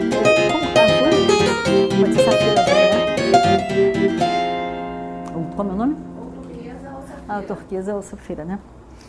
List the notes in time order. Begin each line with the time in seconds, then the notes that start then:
0.01 A#3 E4 G4
0.11 C#3 G#3 C4 F4 G#4 C5
0.25 D#5
0.36 C#3 G#3 C4 F4 G#4
0.49 F5
0.62 F3 C4 D#4 G#4
0.76 D#5
0.88 F3 C4 D#4 G#4
1.03 C4 D#4 G#4
1.12 G2 C#3 F3 A#3 F4 G4
1.29 G#4
1.39 G2 C#3 F3 A#3 F4 G4
1.46 A#4
1.65 C3 G3 A#3 E4 G4 C5
1.90 C3 G3 A#3 E4 G4
2.05 A#3 E4 G4
2.14 C#3 G#3 C4 F4 G#4
2.18 C5
2.31 D#5
2.40 C#3 G#3 C4 F4 G#4
2.56 F5
2.66 F3 C4 D#4 G#4 D#5
2.92 F3 C4 D#4 G#4
3.07 C4 D#4 G#4
3.17 G2 C#3 F3 A#3 F4 G4 C#5
3.34 F5
3.43 G2 C#3 F3 A#3 F4 G4
3.59 E5
3.69 C3 G3 A#3 E4 G4
3.94 C3 G3 A#3 E4 G4
4.08 A#3 E4 G4
4.17 F3 C4 D#4 G#4 F5